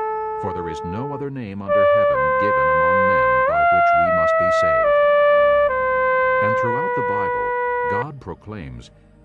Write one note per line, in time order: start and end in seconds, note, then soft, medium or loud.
0.00 1.25 A4 medium
1.69 2.16 D5 medium
2.15 3.54 C5 medium
3.52 4.08 F5 medium
4.06 4.85 E5 medium
4.84 5.69 D5 medium
5.69 6.67 C5 medium
6.65 8.02 B4 medium